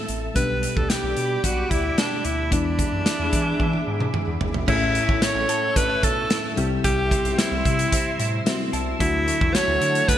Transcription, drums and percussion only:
0.08 closed hi-hat medium
0.36 kick medium
0.36 closed hi-hat medium
0.63 closed hi-hat medium
0.77 kick medium
0.90 snare medium
0.90 closed hi-hat medium
1.17 closed hi-hat medium
1.44 kick medium
1.44 closed hi-hat medium
1.71 kick medium
1.71 closed hi-hat medium
1.98 snare loud
1.98 closed hi-hat medium
2.25 closed hi-hat medium
2.52 kick medium
2.52 closed hi-hat medium
2.79 kick medium
2.79 closed hi-hat medium
3.06 snare medium
3.06 closed hi-hat medium
3.33 kick medium
3.33 closed hi-hat medium
3.60 kick medium
3.60 high tom soft
3.73 high tom soft
4.00 mid tom medium
4.14 mid tom medium
4.41 floor tom medium
4.54 floor tom medium
4.68 kick loud
4.68 crash medium
4.95 closed hi-hat medium
5.09 kick medium
5.22 snare medium
5.22 closed hi-hat medium
5.49 closed hi-hat medium
5.76 kick medium
5.76 closed hi-hat loud
6.03 kick medium
6.03 closed hi-hat medium
6.30 snare loud
6.30 closed hi-hat medium
6.57 closed hi-hat medium
6.84 kick loud
6.84 closed hi-hat medium
7.11 kick medium
7.11 closed hi-hat medium
7.25 closed hi-hat medium
7.39 snare loud
7.39 closed hi-hat medium
7.65 kick medium
7.65 closed hi-hat medium
7.79 closed hi-hat medium
7.92 kick medium
7.92 closed hi-hat loud
8.20 closed hi-hat medium
8.46 snare loud
8.46 closed hi-hat medium
8.73 closed hi-hat medium
9.00 kick loud
9.00 closed hi-hat medium
9.28 closed hi-hat medium
9.41 kick loud
9.55 snare medium
9.55 closed hi-hat medium
9.82 closed hi-hat medium
9.95 closed hi-hat medium
10.09 kick medium
10.09 closed hi-hat loud

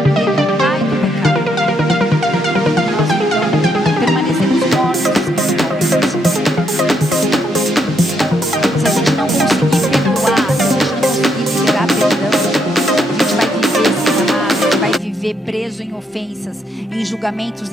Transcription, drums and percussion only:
4.72 kick loud
4.72 snare soft
4.72 closed hi-hat medium
4.94 open hi-hat loud
5.05 closed hi-hat medium
5.16 kick loud
5.16 snare soft
5.16 closed hi-hat medium
5.38 open hi-hat loud
5.49 closed hi-hat medium
5.59 kick loud
5.59 snare soft
5.59 closed hi-hat medium
5.81 open hi-hat loud
5.92 closed hi-hat medium
6.03 kick loud
6.03 snare soft
6.03 closed hi-hat medium
6.25 open hi-hat loud
6.35 closed hi-hat medium
6.46 kick loud
6.46 snare soft
6.46 closed hi-hat medium
6.68 open hi-hat loud
6.79 closed hi-hat medium
6.90 kick loud
6.90 snare medium
6.90 closed hi-hat medium
7.01 open hi-hat medium
7.12 open hi-hat loud
7.22 closed hi-hat medium
7.33 kick loud
7.33 snare medium
7.33 closed hi-hat medium
7.55 open hi-hat loud
7.66 closed hi-hat medium
7.77 kick loud
7.77 snare medium
7.77 closed hi-hat medium
7.99 open hi-hat loud
8.09 closed hi-hat medium
8.20 kick loud
8.20 snare medium
8.20 closed hi-hat medium
8.42 open hi-hat loud
8.53 closed hi-hat medium
8.64 kick loud
8.64 snare medium
8.64 closed hi-hat medium
8.85 open hi-hat loud
8.96 closed hi-hat medium
9.07 kick loud
9.07 snare medium
9.07 closed hi-hat medium
9.29 open hi-hat loud
9.40 closed hi-hat medium
9.51 kick loud
9.51 snare medium
9.51 closed hi-hat medium
9.72 open hi-hat loud
9.83 closed hi-hat medium
9.94 kick loud
9.94 snare medium
9.94 closed hi-hat medium
10.16 open hi-hat loud
10.27 closed hi-hat medium
10.38 kick loud
10.38 snare medium
10.38 closed hi-hat medium
10.49 open hi-hat medium
10.59 open hi-hat loud
10.70 closed hi-hat medium
10.81 kick loud
10.81 snare medium
10.81 closed hi-hat medium
11.03 open hi-hat loud
11.14 closed hi-hat medium
11.25 kick loud
11.25 snare medium
11.25 closed hi-hat medium
11.46 open hi-hat loud
11.57 closed hi-hat medium
11.68 kick loud
11.68 snare medium
11.68 closed hi-hat medium
11.90 snare medium
11.90 open hi-hat loud
12.01 closed hi-hat medium
12.12 kick loud
12.12 snare medium
12.12 closed hi-hat medium
12.33 snare medium
12.33 open hi-hat loud
12.44 closed hi-hat medium
12.55 kick loud
12.55 snare medium
12.55 closed hi-hat medium
12.77 snare medium
12.77 open hi-hat loud
12.88 closed hi-hat medium
12.99 kick loud
12.99 snare medium
12.99 closed hi-hat medium
13.20 snare medium
13.20 open hi-hat loud
13.31 closed hi-hat medium
13.42 kick loud
13.42 snare medium
13.42 closed hi-hat medium
13.64 snare medium
13.64 open hi-hat loud
13.75 closed hi-hat medium
13.86 kick loud
13.86 snare medium
13.86 closed hi-hat medium
13.96 open hi-hat medium
14.07 snare medium
14.07 open hi-hat loud
14.18 closed hi-hat medium
14.29 kick loud
14.29 snare medium
14.29 closed hi-hat medium
14.51 snare medium
14.51 open hi-hat loud
14.62 closed hi-hat medium
14.72 kick loud
14.72 snare medium
14.72 closed hi-hat medium
14.94 snare medium
14.94 open hi-hat loud

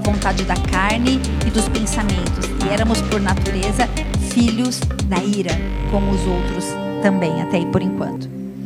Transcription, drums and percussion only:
0.05 kick loud
0.05 closed hi-hat medium
0.13 cross-stick soft
0.13 snare soft
0.22 cross-stick soft
0.22 closed hi-hat medium
0.30 snare soft
0.39 snare loud
0.39 closed hi-hat medium
0.47 snare medium
0.56 kick loud
0.56 closed hi-hat medium
0.56 closed hi-hat loud
0.64 kick loud
0.73 closed hi-hat medium
0.90 snare soft
0.90 closed hi-hat medium
0.90 closed hi-hat loud
1.07 snare loud
1.07 closed hi-hat medium
1.24 closed hi-hat medium
1.24 closed hi-hat loud
1.41 kick loud
1.41 closed hi-hat medium
1.50 closed hi-hat soft
1.58 cross-stick soft
1.58 closed hi-hat medium
1.67 kick medium
1.75 snare loud
1.75 closed hi-hat medium
1.92 closed hi-hat medium
2.01 closed hi-hat soft
2.09 kick loud
2.09 closed hi-hat medium
2.18 cross-stick soft
2.26 kick loud
2.26 snare soft
2.26 closed hi-hat loud
2.26 closed hi-hat medium
2.43 snare loud
2.43 closed hi-hat medium
2.60 closed hi-hat loud
2.60 closed hi-hat medium
2.77 kick loud
2.77 closed hi-hat medium
2.86 cross-stick soft
2.86 snare soft
2.95 cross-stick soft
2.95 closed hi-hat medium
3.03 snare soft
3.12 snare loud
3.12 closed hi-hat medium
3.20 snare medium
3.29 kick loud
3.29 closed hi-hat medium
3.37 kick loud
3.46 closed hi-hat medium
3.63 snare soft
3.63 closed hi-hat medium
3.80 snare loud
3.80 closed hi-hat medium
3.97 closed hi-hat medium
4.14 kick loud
4.14 closed hi-hat medium
4.31 cross-stick soft
4.31 closed hi-hat medium
4.39 kick medium
4.48 snare loud
4.48 closed hi-hat medium
4.65 closed hi-hat medium
4.82 kick loud
4.82 closed hi-hat medium
4.91 cross-stick soft
4.99 kick loud
4.99 closed hi-hat medium
5.16 snare loud
5.16 closed hi-hat medium
5.33 closed hi-hat medium
5.50 kick loud
5.50 snare loud
5.50 clap medium

